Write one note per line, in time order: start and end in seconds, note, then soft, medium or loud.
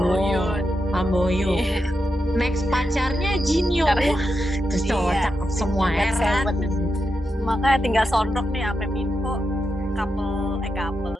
0.00 11.15 G1 medium
0.00 11.15 D2 medium
0.00 11.15 G3 medium
0.00 11.15 D4 medium
0.00 11.15 A#4 medium
0.00 6.38 D5 medium
0.00 11.15 G5 medium
6.02 11.15 C5 medium